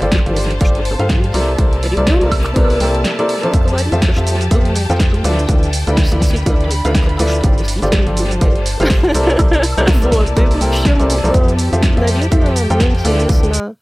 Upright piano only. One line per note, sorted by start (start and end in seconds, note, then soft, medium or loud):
0.02 0.22 G3 medium
0.02 0.22 F4 medium
0.02 0.22 G4 medium
0.02 0.22 A4 medium
0.02 0.22 C5 medium
0.02 0.22 D5 medium
0.26 0.49 G3 medium
0.26 0.49 F4 medium
0.26 0.49 G4 medium
0.26 0.49 A4 medium
0.26 0.49 C5 medium
0.26 0.49 D5 medium
0.61 0.77 G3 medium
0.61 0.77 F4 medium
0.61 0.77 G4 medium
0.61 0.77 A4 medium
0.61 0.77 C5 medium
0.61 0.77 D5 loud
0.99 1.32 G3 medium
0.99 1.32 F4 medium
0.99 1.32 G4 medium
0.99 1.32 A4 medium
0.99 1.32 C5 medium
0.99 1.32 F5 medium
1.34 1.50 C3 medium
1.34 1.50 E4 medium
1.34 1.50 A4 medium
1.34 1.50 A#4 medium
1.34 1.50 C5 medium
1.34 1.50 D5 loud
1.58 1.74 C3 medium
1.58 1.74 E4 medium
1.58 1.74 A4 medium
1.58 1.74 A#4 medium
1.58 1.74 C5 medium
1.58 1.74 D5 medium
1.97 2.17 C3 medium
1.97 2.17 E4 medium
1.97 2.17 A4 medium
1.97 2.17 A#4 medium
1.97 2.17 C5 medium
1.97 2.17 D5 medium
2.22 2.44 C3 medium
2.22 2.44 E4 medium
2.22 2.44 A4 medium
2.22 2.44 A#4 medium
2.22 2.44 C5 medium
2.22 2.44 D5 medium
2.56 2.72 C3 medium
2.56 2.72 E4 medium
2.56 2.72 A4 medium
2.56 2.72 A#4 medium
2.56 2.72 C5 medium
2.56 2.72 D5 loud
2.80 3.16 C3 medium
2.80 3.16 E4 medium
2.80 3.16 A4 medium
2.80 3.16 A#4 medium
2.80 3.16 C5 medium
2.80 3.16 G5 medium
3.19 3.32 C3 medium
3.19 3.32 E4 medium
3.19 3.32 A4 medium
3.19 3.32 A#4 medium
3.19 3.32 C5 medium
3.19 3.32 D5 loud
3.43 3.51 F3 medium
3.43 3.51 E4 medium
3.43 3.51 A4 medium
3.43 3.51 A#4 medium
3.43 3.51 C5 medium
3.43 3.51 D5 medium
3.54 3.70 F3 medium
3.54 3.70 F4 medium
3.54 3.70 G4 medium
3.54 3.70 A4 medium
3.54 3.70 C5 medium
3.54 3.70 E5 medium
3.92 4.12 F3 medium
3.92 4.12 F4 medium
3.92 4.12 G4 medium
3.92 4.12 A4 medium
3.92 4.12 C5 medium
3.92 4.12 E5 medium
4.17 4.39 F3 medium
4.17 4.39 F4 medium
4.17 4.39 G4 medium
4.17 4.39 A4 medium
4.17 4.39 C5 medium
4.17 4.39 E5 medium
4.51 4.67 F3 medium
4.51 4.67 F4 medium
4.51 4.67 G4 medium
4.51 4.67 A4 medium
4.51 4.67 C5 medium
4.51 4.67 E5 loud
4.90 5.22 F3 medium
4.90 5.22 F4 medium
4.90 5.22 G4 medium
4.90 5.22 A4 medium
4.90 5.22 C5 medium
4.90 5.22 G5 medium
5.24 5.40 D3 medium
5.24 5.40 E4 medium
5.24 5.40 F4 medium
5.24 5.40 A4 medium
5.24 5.40 B4 medium
5.24 5.40 D5 loud
5.49 5.65 D3 medium
5.49 5.65 E4 medium
5.49 5.65 F4 medium
5.49 5.65 A4 medium
5.49 5.65 B4 medium
5.49 5.65 D5 medium
5.87 6.07 D3 medium
5.87 6.07 E4 medium
5.87 6.07 F4 medium
5.87 6.07 A4 medium
5.87 6.07 B4 medium
5.87 6.07 D5 medium
6.12 6.34 D3 medium
6.12 6.34 E4 medium
6.12 6.34 F4 medium
6.12 6.34 A4 medium
6.12 6.34 B4 medium
6.12 6.34 D5 medium
6.46 6.62 D3 medium
6.46 6.62 E4 medium
6.46 6.62 F4 medium
6.46 6.62 A4 medium
6.46 6.62 B4 medium
6.46 6.62 D5 loud
6.85 7.17 D3 medium
6.85 7.17 E4 medium
6.85 7.17 F4 medium
6.85 7.17 A4 medium
6.85 7.17 B4 medium
6.85 7.17 F5 medium
7.19 7.35 E4 medium
7.19 7.35 F4 medium
7.19 7.35 A4 medium
7.19 7.35 B4 medium
7.19 7.35 D5 loud
7.44 7.60 G3 medium
7.44 7.60 F4 medium
7.44 7.60 G4 medium
7.44 7.60 A4 medium
7.44 7.60 C5 medium
7.44 7.60 D5 medium
7.82 8.03 G3 medium
7.82 8.03 F4 medium
7.82 8.03 G4 medium
7.82 8.03 A4 medium
7.82 8.03 C5 medium
7.82 8.03 D5 medium
8.07 8.29 G3 medium
8.07 8.30 F4 medium
8.07 8.30 G4 medium
8.07 8.29 A4 medium
8.07 8.30 C5 medium
8.07 8.29 D5 medium
8.41 8.57 G3 medium
8.41 8.57 F4 medium
8.41 8.57 G4 medium
8.41 8.57 A4 medium
8.41 8.57 C5 medium
8.41 8.57 D5 loud
8.80 9.12 G3 medium
8.80 9.12 F4 medium
8.80 9.12 G4 medium
8.80 9.12 A4 medium
8.80 9.12 C5 medium
8.80 9.12 F5 medium
9.15 9.31 C3 medium
9.15 9.31 E4 medium
9.15 9.31 A4 medium
9.15 9.31 A#4 medium
9.15 9.31 C5 medium
9.15 9.31 D5 loud
9.39 9.55 C3 medium
9.39 9.55 E4 medium
9.39 9.55 A4 medium
9.39 9.55 A#4 medium
9.39 9.55 C5 medium
9.39 9.55 D5 medium
9.78 9.98 C3 medium
9.78 9.98 E4 medium
9.78 9.98 A4 medium
9.78 9.98 A#4 medium
9.78 9.98 C5 medium
9.78 9.98 D5 medium
10.02 10.25 C3 medium
10.02 10.25 E4 medium
10.02 10.25 A4 medium
10.02 10.25 A#4 medium
10.02 10.25 C5 medium
10.02 10.25 D5 medium
10.37 10.53 C3 medium
10.37 10.53 E4 medium
10.37 10.53 A4 medium
10.37 10.53 A#4 medium
10.37 10.53 C5 medium
10.37 10.53 D5 loud
10.61 10.96 C3 medium
10.61 10.96 E4 medium
10.61 10.96 A4 medium
10.61 10.96 A#4 medium
10.61 10.96 C5 medium
10.61 10.96 G5 medium
11.00 11.12 C3 loud
11.00 11.12 E4 medium
11.00 11.12 A4 medium
11.00 11.12 A#4 medium
11.00 11.12 C5 medium
11.00 11.12 D5 loud
11.24 11.32 F3 medium
11.24 11.32 E4 medium
11.24 11.32 A4 medium
11.24 11.32 A#4 medium
11.24 11.32 C5 medium
11.24 11.32 D5 medium
11.34 11.50 F3 medium
11.34 11.50 F4 medium
11.34 11.50 G4 medium
11.34 11.50 A4 medium
11.34 11.50 C5 medium
11.34 11.50 E5 medium
11.73 11.93 F3 medium
11.73 11.93 F4 medium
11.73 11.93 G4 medium
11.73 11.93 A4 medium
11.73 11.93 C5 medium
11.73 11.93 E5 medium
11.97 12.20 F3 medium
11.97 12.20 F4 medium
11.97 12.20 G4 medium
11.97 12.20 A4 medium
11.97 12.20 C5 medium
11.97 12.20 E5 medium
12.32 12.48 F3 medium
12.32 12.48 F4 medium
12.32 12.48 G4 medium
12.32 12.48 A4 medium
12.32 12.48 C5 medium
12.32 12.48 E5 loud
12.70 13.02 F3 medium
12.70 13.02 F4 medium
12.70 13.02 G4 medium
12.70 13.02 A4 medium
12.70 13.02 C5 medium
12.70 13.02 G5 loud
13.05 13.21 D3 medium
13.05 13.21 E4 medium
13.05 13.21 F4 medium
13.05 13.21 A4 medium
13.05 13.21 B4 medium
13.05 13.21 D5 loud
13.29 13.45 D3 medium
13.29 13.45 E4 medium
13.29 13.45 F4 medium
13.29 13.45 A4 medium
13.29 13.45 B4 medium
13.29 13.45 D5 medium